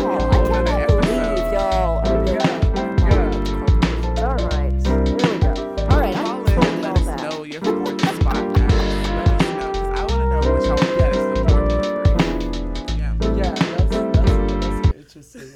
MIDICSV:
0, 0, Header, 1, 5, 480
1, 0, Start_track
1, 0, Tempo, 697674
1, 220, Time_signature, 4, 2, 24, 8
1, 10260, End_track
2, 0, Start_track
2, 0, Title_t, "Flugelhorn"
2, 0, Program_c, 0, 56
2, 12, Note_on_c, 0, 72, 96
2, 489, Note_on_c, 0, 74, 100
2, 499, Note_off_c, 0, 72, 0
2, 728, Note_on_c, 0, 76, 93
2, 738, Note_off_c, 0, 74, 0
2, 1674, Note_off_c, 0, 76, 0
2, 6242, Note_on_c, 0, 65, 73
2, 6455, Note_off_c, 0, 65, 0
2, 6473, Note_on_c, 0, 67, 85
2, 6949, Note_on_c, 0, 70, 88
2, 6959, Note_off_c, 0, 67, 0
2, 7192, Note_on_c, 0, 72, 104
2, 7203, Note_off_c, 0, 70, 0
2, 7870, Note_off_c, 0, 72, 0
2, 7876, Note_on_c, 0, 76, 72
2, 7913, Note_on_c, 0, 74, 110
2, 7923, Note_off_c, 0, 76, 0
2, 8387, Note_off_c, 0, 74, 0
2, 10260, End_track
3, 0, Start_track
3, 0, Title_t, "Felt piano"
3, 0, Program_c, 1, 0
3, 0, Control_c, 1, 64, 127
3, 0, Note_on_c, 1, 55, 64
3, 0, Note_on_c, 1, 60, 63
3, 0, Note_on_c, 1, 62, 61
3, 0, Note_on_c, 1, 64, 60
3, 0, Note_on_c, 1, 67, 70
3, 0, Note_on_c, 1, 70, 74
3, 198, Note_off_c, 1, 55, 0
3, 208, Note_on_c, 1, 55, 69
3, 214, Note_off_c, 1, 62, 0
3, 216, Note_on_c, 1, 57, 54
3, 217, Note_off_c, 1, 60, 0
3, 224, Note_on_c, 1, 62, 71
3, 226, Note_off_c, 1, 64, 0
3, 229, Control_c, 1, 64, 0
3, 230, Note_off_c, 1, 67, 0
3, 231, Note_on_c, 1, 65, 68
3, 232, Note_off_c, 1, 70, 0
3, 241, Note_on_c, 1, 69, 86
3, 259, Note_on_c, 1, 58, 69
3, 273, Note_off_c, 1, 57, 0
3, 354, Control_c, 1, 64, 127
3, 669, Note_off_c, 1, 55, 0
3, 677, Note_off_c, 1, 62, 0
3, 678, Note_on_c, 1, 53, 71
3, 681, Note_off_c, 1, 65, 0
3, 684, Note_on_c, 1, 59, 63
3, 685, Note_off_c, 1, 69, 0
3, 694, Note_off_c, 1, 58, 0
3, 694, Note_on_c, 1, 62, 69
3, 702, Note_on_c, 1, 64, 62
3, 710, Control_c, 1, 64, 0
3, 711, Note_on_c, 1, 67, 69
3, 754, Note_on_c, 1, 68, 77
3, 761, Note_off_c, 1, 67, 0
3, 845, Control_c, 1, 64, 127
3, 1144, Note_off_c, 1, 53, 0
3, 1147, Note_off_c, 1, 59, 0
3, 1152, Note_off_c, 1, 62, 0
3, 1156, Note_off_c, 1, 64, 0
3, 1182, Note_off_c, 1, 68, 0
3, 1189, Control_c, 1, 64, 0
3, 1302, Control_c, 1, 64, 127
3, 1400, Note_on_c, 1, 55, 80
3, 1408, Note_on_c, 1, 57, 69
3, 1416, Note_on_c, 1, 60, 69
3, 1417, Note_on_c, 1, 76, 66
3, 1426, Note_on_c, 1, 64, 70
3, 1433, Note_on_c, 1, 67, 70
3, 1478, Note_on_c, 1, 69, 93
3, 1482, Note_off_c, 1, 67, 0
3, 1642, Note_off_c, 1, 76, 0
3, 1653, Note_on_c, 1, 79, 73
3, 1865, Note_off_c, 1, 55, 0
3, 1869, Note_off_c, 1, 57, 0
3, 1873, Note_off_c, 1, 60, 0
3, 1878, Note_off_c, 1, 64, 0
3, 1880, Note_off_c, 1, 79, 0
3, 1883, Note_on_c, 1, 55, 87
3, 1890, Note_on_c, 1, 57, 74
3, 1900, Note_on_c, 1, 60, 75
3, 1901, Note_on_c, 1, 79, 71
3, 1904, Note_off_c, 1, 69, 0
3, 1908, Note_on_c, 1, 64, 72
3, 1916, Note_on_c, 1, 72, 91
3, 2106, Note_off_c, 1, 55, 0
3, 2117, Note_on_c, 1, 55, 104
3, 2123, Note_off_c, 1, 57, 0
3, 2124, Note_off_c, 1, 79, 0
3, 2125, Note_on_c, 1, 58, 104
3, 2128, Note_off_c, 1, 60, 0
3, 2131, Note_off_c, 1, 64, 0
3, 2134, Note_on_c, 1, 62, 98
3, 2135, Note_off_c, 1, 72, 0
3, 2142, Note_on_c, 1, 65, 95
3, 2150, Note_on_c, 1, 69, 120
3, 2151, Control_c, 1, 64, 0
3, 2289, Control_c, 1, 64, 127
3, 2621, Note_off_c, 1, 65, 0
3, 2625, Note_off_c, 1, 69, 0
3, 2775, Note_on_c, 1, 81, 67
3, 2779, Note_on_c, 1, 72, 48
3, 2859, Note_off_c, 1, 81, 0
3, 2861, Note_off_c, 1, 72, 0
3, 2871, Note_on_c, 1, 77, 73
3, 2876, Note_on_c, 1, 69, 54
3, 3007, Note_off_c, 1, 77, 0
3, 3010, Note_off_c, 1, 69, 0
3, 3010, Note_on_c, 1, 74, 68
3, 3015, Note_on_c, 1, 65, 55
3, 3038, Note_off_c, 1, 55, 0
3, 3042, Note_off_c, 1, 58, 0
3, 3047, Note_off_c, 1, 62, 0
3, 3110, Control_c, 1, 64, 0
3, 3236, Control_c, 1, 64, 127
3, 3237, Note_off_c, 1, 74, 0
3, 3240, Note_off_c, 1, 65, 0
3, 3336, Note_on_c, 1, 55, 82
3, 3344, Note_on_c, 1, 60, 79
3, 3353, Note_on_c, 1, 62, 70
3, 3362, Note_on_c, 1, 64, 72
3, 3372, Note_on_c, 1, 70, 81
3, 3596, Note_off_c, 1, 70, 0
3, 3734, Note_on_c, 1, 79, 57
3, 3738, Note_on_c, 1, 70, 52
3, 3793, Note_off_c, 1, 55, 0
3, 3797, Note_off_c, 1, 60, 0
3, 3801, Note_off_c, 1, 62, 0
3, 3806, Note_off_c, 1, 64, 0
3, 3818, Note_off_c, 1, 79, 0
3, 3821, Note_off_c, 1, 70, 0
3, 3833, Note_on_c, 1, 76, 61
3, 3835, Note_on_c, 1, 67, 60
3, 3968, Note_off_c, 1, 76, 0
3, 3969, Note_off_c, 1, 67, 0
3, 3971, Note_on_c, 1, 74, 64
3, 4044, Note_on_c, 1, 55, 85
3, 4050, Note_on_c, 1, 58, 66
3, 4061, Note_on_c, 1, 62, 85
3, 4068, Note_on_c, 1, 65, 84
3, 4069, Control_c, 1, 64, 0
3, 4077, Note_on_c, 1, 69, 88
3, 4178, Control_c, 1, 64, 127
3, 4198, Note_off_c, 1, 74, 0
3, 4507, Note_off_c, 1, 55, 0
3, 4510, Note_off_c, 1, 58, 0
3, 4515, Note_off_c, 1, 62, 0
3, 4517, Note_on_c, 1, 53, 87
3, 4519, Note_off_c, 1, 65, 0
3, 4523, Note_off_c, 1, 69, 0
3, 4524, Note_on_c, 1, 59, 77
3, 4532, Note_on_c, 1, 62, 82
3, 4541, Note_on_c, 1, 64, 74
3, 4549, Control_c, 1, 64, 0
3, 4550, Note_on_c, 1, 68, 96
3, 4692, Control_c, 1, 64, 127
3, 4983, Note_off_c, 1, 53, 0
3, 4987, Note_off_c, 1, 59, 0
3, 4991, Note_off_c, 1, 62, 0
3, 4995, Note_off_c, 1, 64, 0
3, 5000, Note_off_c, 1, 68, 0
3, 5028, Control_c, 1, 64, 0
3, 5139, Control_c, 1, 64, 127
3, 5239, Note_on_c, 1, 55, 72
3, 5249, Note_on_c, 1, 58, 73
3, 5256, Note_on_c, 1, 62, 68
3, 5267, Note_on_c, 1, 65, 72
3, 5274, Note_on_c, 1, 69, 88
3, 5704, Note_off_c, 1, 55, 0
3, 5709, Note_off_c, 1, 58, 0
3, 5713, Note_off_c, 1, 62, 0
3, 5717, Note_on_c, 1, 55, 80
3, 5718, Note_off_c, 1, 65, 0
3, 5722, Note_off_c, 1, 69, 0
3, 5725, Note_on_c, 1, 58, 81
3, 5732, Note_on_c, 1, 62, 76
3, 5742, Note_on_c, 1, 65, 70
3, 5751, Note_on_c, 1, 67, 94
3, 5954, Note_off_c, 1, 55, 0
3, 5960, Note_off_c, 1, 58, 0
3, 5963, Note_off_c, 1, 62, 0
3, 5964, Note_on_c, 1, 55, 91
3, 5968, Note_off_c, 1, 65, 0
3, 5972, Note_on_c, 1, 58, 81
3, 5973, Note_off_c, 1, 67, 0
3, 5982, Note_on_c, 1, 62, 78
3, 5990, Control_c, 1, 64, 0
3, 5990, Note_on_c, 1, 65, 84
3, 5999, Note_on_c, 1, 69, 87
3, 6115, Control_c, 1, 64, 127
3, 6881, Note_off_c, 1, 55, 0
3, 6886, Note_off_c, 1, 58, 0
3, 6891, Note_off_c, 1, 62, 0
3, 6894, Note_off_c, 1, 65, 0
3, 6899, Note_off_c, 1, 69, 0
3, 6949, Control_c, 1, 64, 0
3, 7080, Control_c, 1, 64, 127
3, 7162, Note_on_c, 1, 55, 70
3, 7171, Note_on_c, 1, 60, 63
3, 7179, Note_on_c, 1, 62, 65
3, 7188, Note_on_c, 1, 64, 62
3, 7197, Note_on_c, 1, 70, 77
3, 7626, Note_off_c, 1, 55, 0
3, 7630, Note_off_c, 1, 60, 0
3, 7634, Note_off_c, 1, 62, 0
3, 7639, Note_off_c, 1, 64, 0
3, 7643, Note_off_c, 1, 70, 0
3, 7645, Note_on_c, 1, 55, 90
3, 7653, Note_on_c, 1, 60, 71
3, 7660, Note_on_c, 1, 62, 73
3, 7670, Note_on_c, 1, 64, 72
3, 7678, Note_on_c, 1, 70, 93
3, 7876, Note_off_c, 1, 55, 0
3, 7886, Note_on_c, 1, 55, 77
3, 7894, Note_off_c, 1, 62, 0
3, 7896, Note_on_c, 1, 58, 71
3, 7897, Note_off_c, 1, 60, 0
3, 7905, Note_off_c, 1, 64, 0
3, 7905, Note_on_c, 1, 62, 74
3, 7909, Note_off_c, 1, 70, 0
3, 7910, Control_c, 1, 64, 0
3, 7912, Note_on_c, 1, 65, 67
3, 7919, Note_on_c, 1, 69, 83
3, 8036, Control_c, 1, 64, 127
3, 8348, Note_off_c, 1, 55, 0
3, 8353, Note_off_c, 1, 58, 0
3, 8355, Note_on_c, 1, 53, 69
3, 8357, Note_off_c, 1, 62, 0
3, 8361, Note_off_c, 1, 65, 0
3, 8362, Note_on_c, 1, 59, 74
3, 8364, Note_off_c, 1, 69, 0
3, 8371, Note_on_c, 1, 62, 72
3, 8380, Note_on_c, 1, 64, 69
3, 8390, Control_c, 1, 64, 0
3, 8390, Note_on_c, 1, 68, 80
3, 8503, Control_c, 1, 64, 127
3, 8822, Note_off_c, 1, 53, 0
3, 8826, Note_off_c, 1, 59, 0
3, 8830, Note_off_c, 1, 62, 0
3, 8835, Note_off_c, 1, 64, 0
3, 8840, Note_off_c, 1, 68, 0
3, 8868, Control_c, 1, 64, 0
3, 8999, Control_c, 1, 64, 127
3, 9081, Note_on_c, 1, 55, 63
3, 9088, Note_on_c, 1, 57, 65
3, 9097, Note_on_c, 1, 60, 56
3, 9108, Note_on_c, 1, 64, 68
3, 9114, Note_on_c, 1, 69, 77
3, 9545, Note_off_c, 1, 55, 0
3, 9549, Note_off_c, 1, 57, 0
3, 9553, Note_off_c, 1, 60, 0
3, 9559, Note_off_c, 1, 64, 0
3, 9562, Note_off_c, 1, 69, 0
3, 9566, Note_on_c, 1, 55, 89
3, 9574, Note_on_c, 1, 57, 78
3, 9583, Note_on_c, 1, 60, 80
3, 9591, Note_on_c, 1, 64, 77
3, 9597, Note_on_c, 1, 69, 88
3, 9785, Note_off_c, 1, 55, 0
3, 9795, Note_on_c, 1, 55, 118
3, 9803, Note_on_c, 1, 58, 103
3, 9805, Note_off_c, 1, 57, 0
3, 9809, Note_off_c, 1, 60, 0
3, 9813, Note_off_c, 1, 64, 0
3, 9814, Note_on_c, 1, 62, 94
3, 9816, Note_off_c, 1, 69, 0
3, 9822, Note_on_c, 1, 65, 92
3, 9829, Control_c, 1, 64, 0
3, 9829, Note_on_c, 1, 69, 118
3, 9955, Control_c, 1, 64, 127
3, 10260, Note_off_c, 1, 55, 0
3, 10260, Note_off_c, 1, 58, 0
3, 10260, Note_off_c, 1, 62, 0
3, 10260, Note_off_c, 1, 65, 0
3, 10260, Note_off_c, 1, 69, 0
3, 10260, End_track
4, 0, Start_track
4, 0, Title_t, "Sub bass"
4, 0, Program_c, 2, 38
4, 128, Note_on_c, 2, 33, 89
4, 207, Note_off_c, 2, 33, 0
4, 224, Note_on_c, 2, 34, 90
4, 558, Note_off_c, 2, 34, 0
4, 612, Note_on_c, 2, 31, 83
4, 690, Note_off_c, 2, 31, 0
4, 701, Note_on_c, 2, 28, 100
4, 1115, Note_off_c, 2, 28, 0
4, 1180, Note_on_c, 2, 33, 102
4, 1595, Note_off_c, 2, 33, 0
4, 2049, Note_on_c, 2, 30, 95
4, 2128, Note_off_c, 2, 30, 0
4, 2140, Note_on_c, 2, 31, 94
4, 2476, Note_off_c, 2, 31, 0
4, 2534, Note_on_c, 2, 34, 88
4, 3075, Note_off_c, 2, 34, 0
4, 3100, Note_on_c, 2, 36, 101
4, 3515, Note_off_c, 2, 36, 0
4, 3971, Note_on_c, 2, 33, 88
4, 4049, Note_off_c, 2, 33, 0
4, 5982, Note_on_c, 2, 31, 95
4, 6317, Note_off_c, 2, 31, 0
4, 6373, Note_on_c, 2, 31, 84
4, 6450, Note_off_c, 2, 31, 0
4, 6607, Note_on_c, 2, 29, 51
4, 6644, Note_off_c, 2, 29, 0
4, 6699, Note_on_c, 2, 29, 87
4, 6907, Note_off_c, 2, 29, 0
4, 6938, Note_on_c, 2, 36, 99
4, 7275, Note_off_c, 2, 36, 0
4, 7326, Note_on_c, 2, 33, 88
4, 7406, Note_off_c, 2, 33, 0
4, 7809, Note_on_c, 2, 33, 89
4, 7888, Note_off_c, 2, 33, 0
4, 7901, Note_on_c, 2, 34, 102
4, 8108, Note_off_c, 2, 34, 0
4, 8384, Note_on_c, 2, 28, 94
4, 8797, Note_off_c, 2, 28, 0
4, 8861, Note_on_c, 2, 33, 100
4, 9275, Note_off_c, 2, 33, 0
4, 9731, Note_on_c, 2, 30, 90
4, 9809, Note_off_c, 2, 30, 0
4, 9822, Note_on_c, 2, 31, 99
4, 10157, Note_off_c, 2, 31, 0
4, 10214, Note_on_c, 2, 31, 86
4, 10260, Note_off_c, 2, 31, 0
4, 10260, End_track
5, 0, Start_track
5, 0, Title_t, "Drums"
5, 136, Note_on_c, 9, 42, 41
5, 204, Note_off_c, 9, 42, 0
5, 222, Note_on_c, 9, 36, 108
5, 224, Note_on_c, 9, 42, 75
5, 291, Note_off_c, 9, 36, 0
5, 293, Note_off_c, 9, 42, 0
5, 369, Note_on_c, 9, 42, 33
5, 438, Note_off_c, 9, 42, 0
5, 458, Note_on_c, 9, 42, 65
5, 527, Note_off_c, 9, 42, 0
5, 610, Note_on_c, 9, 42, 45
5, 613, Note_on_c, 9, 36, 94
5, 679, Note_off_c, 9, 42, 0
5, 682, Note_off_c, 9, 36, 0
5, 705, Note_on_c, 9, 42, 68
5, 710, Note_on_c, 9, 38, 112
5, 714, Note_on_c, 9, 26, 89
5, 774, Note_off_c, 9, 42, 0
5, 778, Note_off_c, 9, 38, 0
5, 782, Note_off_c, 9, 26, 0
5, 851, Note_on_c, 9, 42, 35
5, 920, Note_off_c, 9, 42, 0
5, 940, Note_on_c, 9, 42, 58
5, 1009, Note_off_c, 9, 42, 0
5, 1094, Note_on_c, 9, 42, 47
5, 1163, Note_off_c, 9, 42, 0
5, 1181, Note_on_c, 9, 42, 73
5, 1249, Note_off_c, 9, 42, 0
5, 1412, Note_on_c, 9, 42, 56
5, 1481, Note_off_c, 9, 42, 0
5, 1560, Note_on_c, 9, 42, 43
5, 1629, Note_off_c, 9, 42, 0
5, 1650, Note_on_c, 9, 42, 81
5, 1681, Note_on_c, 9, 38, 110
5, 1685, Note_on_c, 9, 26, 87
5, 1719, Note_off_c, 9, 42, 0
5, 1750, Note_off_c, 9, 38, 0
5, 1754, Note_off_c, 9, 26, 0
5, 1802, Note_on_c, 9, 42, 33
5, 1806, Note_on_c, 9, 36, 89
5, 1871, Note_off_c, 9, 42, 0
5, 1875, Note_off_c, 9, 36, 0
5, 1900, Note_on_c, 9, 42, 57
5, 1969, Note_off_c, 9, 42, 0
5, 2049, Note_on_c, 9, 36, 99
5, 2051, Note_on_c, 9, 42, 44
5, 2118, Note_off_c, 9, 36, 0
5, 2120, Note_off_c, 9, 42, 0
5, 2139, Note_on_c, 9, 36, 105
5, 2141, Note_on_c, 9, 42, 75
5, 2208, Note_off_c, 9, 36, 0
5, 2209, Note_off_c, 9, 42, 0
5, 2286, Note_on_c, 9, 42, 31
5, 2355, Note_off_c, 9, 42, 0
5, 2379, Note_on_c, 9, 42, 65
5, 2447, Note_off_c, 9, 42, 0
5, 2529, Note_on_c, 9, 42, 46
5, 2532, Note_on_c, 9, 36, 91
5, 2597, Note_off_c, 9, 42, 0
5, 2601, Note_off_c, 9, 36, 0
5, 2629, Note_on_c, 9, 42, 68
5, 2633, Note_on_c, 9, 38, 111
5, 2637, Note_on_c, 9, 26, 91
5, 2697, Note_off_c, 9, 42, 0
5, 2702, Note_off_c, 9, 38, 0
5, 2706, Note_off_c, 9, 26, 0
5, 2773, Note_on_c, 9, 42, 34
5, 2841, Note_off_c, 9, 42, 0
5, 2865, Note_on_c, 9, 42, 57
5, 2933, Note_off_c, 9, 42, 0
5, 3017, Note_on_c, 9, 42, 45
5, 3086, Note_off_c, 9, 42, 0
5, 3102, Note_on_c, 9, 42, 80
5, 3171, Note_off_c, 9, 42, 0
5, 3334, Note_on_c, 9, 42, 56
5, 3403, Note_off_c, 9, 42, 0
5, 3481, Note_on_c, 9, 42, 43
5, 3550, Note_off_c, 9, 42, 0
5, 3572, Note_on_c, 9, 42, 89
5, 3603, Note_on_c, 9, 38, 110
5, 3607, Note_on_c, 9, 26, 82
5, 3640, Note_off_c, 9, 42, 0
5, 3672, Note_off_c, 9, 38, 0
5, 3675, Note_off_c, 9, 26, 0
5, 3725, Note_on_c, 9, 42, 33
5, 3728, Note_on_c, 9, 36, 90
5, 3794, Note_off_c, 9, 42, 0
5, 3797, Note_off_c, 9, 36, 0
5, 3823, Note_on_c, 9, 42, 57
5, 3892, Note_off_c, 9, 42, 0
5, 3975, Note_on_c, 9, 42, 40
5, 4044, Note_off_c, 9, 42, 0
5, 4063, Note_on_c, 9, 36, 115
5, 4064, Note_on_c, 9, 42, 77
5, 4132, Note_off_c, 9, 36, 0
5, 4133, Note_off_c, 9, 42, 0
5, 4212, Note_on_c, 9, 42, 32
5, 4227, Note_on_c, 9, 38, 34
5, 4281, Note_off_c, 9, 42, 0
5, 4296, Note_off_c, 9, 38, 0
5, 4304, Note_on_c, 9, 42, 66
5, 4372, Note_off_c, 9, 42, 0
5, 4453, Note_on_c, 9, 42, 45
5, 4455, Note_on_c, 9, 36, 94
5, 4522, Note_off_c, 9, 42, 0
5, 4524, Note_off_c, 9, 36, 0
5, 4551, Note_on_c, 9, 42, 67
5, 4556, Note_on_c, 9, 38, 111
5, 4559, Note_on_c, 9, 26, 88
5, 4620, Note_off_c, 9, 42, 0
5, 4624, Note_off_c, 9, 38, 0
5, 4628, Note_off_c, 9, 26, 0
5, 4696, Note_on_c, 9, 42, 35
5, 4765, Note_off_c, 9, 42, 0
5, 4787, Note_on_c, 9, 42, 60
5, 4788, Note_on_c, 9, 36, 84
5, 4856, Note_off_c, 9, 42, 0
5, 4857, Note_off_c, 9, 36, 0
5, 4940, Note_on_c, 9, 42, 47
5, 5009, Note_off_c, 9, 42, 0
5, 5028, Note_on_c, 9, 42, 75
5, 5097, Note_off_c, 9, 42, 0
5, 5173, Note_on_c, 9, 42, 34
5, 5242, Note_off_c, 9, 42, 0
5, 5259, Note_on_c, 9, 42, 58
5, 5328, Note_off_c, 9, 42, 0
5, 5406, Note_on_c, 9, 42, 43
5, 5475, Note_off_c, 9, 42, 0
5, 5496, Note_on_c, 9, 42, 86
5, 5527, Note_on_c, 9, 38, 105
5, 5530, Note_on_c, 9, 26, 90
5, 5564, Note_off_c, 9, 42, 0
5, 5595, Note_off_c, 9, 38, 0
5, 5599, Note_off_c, 9, 26, 0
5, 5647, Note_on_c, 9, 42, 34
5, 5649, Note_on_c, 9, 36, 88
5, 5716, Note_off_c, 9, 42, 0
5, 5718, Note_off_c, 9, 36, 0
5, 5741, Note_on_c, 9, 42, 61
5, 5810, Note_off_c, 9, 42, 0
5, 5891, Note_on_c, 9, 36, 99
5, 5893, Note_on_c, 9, 42, 41
5, 5960, Note_off_c, 9, 36, 0
5, 5962, Note_off_c, 9, 42, 0
5, 5981, Note_on_c, 9, 36, 109
5, 5981, Note_on_c, 9, 49, 88
5, 5982, Note_on_c, 9, 42, 79
5, 6050, Note_off_c, 9, 36, 0
5, 6050, Note_off_c, 9, 49, 0
5, 6051, Note_off_c, 9, 42, 0
5, 6126, Note_on_c, 9, 42, 35
5, 6194, Note_off_c, 9, 42, 0
5, 6220, Note_on_c, 9, 42, 70
5, 6289, Note_off_c, 9, 42, 0
5, 6371, Note_on_c, 9, 42, 45
5, 6372, Note_on_c, 9, 36, 94
5, 6439, Note_off_c, 9, 42, 0
5, 6441, Note_off_c, 9, 36, 0
5, 6464, Note_on_c, 9, 42, 69
5, 6469, Note_on_c, 9, 38, 116
5, 6473, Note_on_c, 9, 26, 87
5, 6533, Note_off_c, 9, 42, 0
5, 6538, Note_off_c, 9, 38, 0
5, 6542, Note_off_c, 9, 26, 0
5, 6612, Note_on_c, 9, 42, 35
5, 6681, Note_off_c, 9, 42, 0
5, 6702, Note_on_c, 9, 42, 56
5, 6770, Note_off_c, 9, 42, 0
5, 6855, Note_on_c, 9, 42, 46
5, 6924, Note_off_c, 9, 42, 0
5, 6939, Note_on_c, 9, 42, 82
5, 7008, Note_off_c, 9, 42, 0
5, 7171, Note_on_c, 9, 42, 59
5, 7240, Note_off_c, 9, 42, 0
5, 7321, Note_on_c, 9, 42, 46
5, 7390, Note_off_c, 9, 42, 0
5, 7412, Note_on_c, 9, 42, 87
5, 7443, Note_on_c, 9, 38, 109
5, 7447, Note_on_c, 9, 26, 88
5, 7480, Note_off_c, 9, 42, 0
5, 7512, Note_off_c, 9, 38, 0
5, 7515, Note_off_c, 9, 26, 0
5, 7561, Note_on_c, 9, 42, 36
5, 7565, Note_on_c, 9, 36, 93
5, 7630, Note_off_c, 9, 42, 0
5, 7634, Note_off_c, 9, 36, 0
5, 7660, Note_on_c, 9, 42, 60
5, 7729, Note_off_c, 9, 42, 0
5, 7813, Note_on_c, 9, 42, 42
5, 7881, Note_off_c, 9, 42, 0
5, 7900, Note_on_c, 9, 36, 110
5, 7903, Note_on_c, 9, 42, 76
5, 7969, Note_off_c, 9, 36, 0
5, 7972, Note_off_c, 9, 42, 0
5, 8048, Note_on_c, 9, 42, 33
5, 8116, Note_off_c, 9, 42, 0
5, 8140, Note_on_c, 9, 42, 65
5, 8209, Note_off_c, 9, 42, 0
5, 8290, Note_on_c, 9, 42, 44
5, 8292, Note_on_c, 9, 36, 98
5, 8359, Note_off_c, 9, 42, 0
5, 8361, Note_off_c, 9, 36, 0
5, 8385, Note_on_c, 9, 42, 72
5, 8390, Note_on_c, 9, 38, 108
5, 8394, Note_on_c, 9, 26, 91
5, 8454, Note_off_c, 9, 42, 0
5, 8459, Note_off_c, 9, 38, 0
5, 8463, Note_off_c, 9, 26, 0
5, 8534, Note_on_c, 9, 42, 35
5, 8603, Note_off_c, 9, 42, 0
5, 8623, Note_on_c, 9, 42, 58
5, 8692, Note_off_c, 9, 42, 0
5, 8775, Note_on_c, 9, 42, 46
5, 8844, Note_off_c, 9, 42, 0
5, 8861, Note_on_c, 9, 42, 75
5, 8930, Note_off_c, 9, 42, 0
5, 9096, Note_on_c, 9, 42, 58
5, 9165, Note_off_c, 9, 42, 0
5, 9244, Note_on_c, 9, 42, 45
5, 9313, Note_off_c, 9, 42, 0
5, 9331, Note_on_c, 9, 42, 87
5, 9362, Note_on_c, 9, 38, 112
5, 9366, Note_on_c, 9, 26, 92
5, 9400, Note_off_c, 9, 42, 0
5, 9431, Note_off_c, 9, 38, 0
5, 9434, Note_off_c, 9, 26, 0
5, 9482, Note_on_c, 9, 42, 34
5, 9487, Note_on_c, 9, 36, 89
5, 9551, Note_off_c, 9, 42, 0
5, 9556, Note_off_c, 9, 36, 0
5, 9578, Note_on_c, 9, 42, 59
5, 9647, Note_off_c, 9, 42, 0
5, 9728, Note_on_c, 9, 42, 42
5, 9730, Note_on_c, 9, 36, 101
5, 9797, Note_off_c, 9, 42, 0
5, 9799, Note_off_c, 9, 36, 0
5, 9818, Note_on_c, 9, 42, 83
5, 9821, Note_on_c, 9, 36, 111
5, 9886, Note_off_c, 9, 42, 0
5, 9889, Note_off_c, 9, 36, 0
5, 9966, Note_on_c, 9, 42, 31
5, 10035, Note_off_c, 9, 42, 0
5, 10058, Note_on_c, 9, 42, 67
5, 10126, Note_off_c, 9, 42, 0
5, 10207, Note_on_c, 9, 42, 45
5, 10213, Note_on_c, 9, 36, 92
5, 10260, Note_off_c, 9, 36, 0
5, 10260, Note_off_c, 9, 42, 0
5, 10260, End_track
0, 0, End_of_file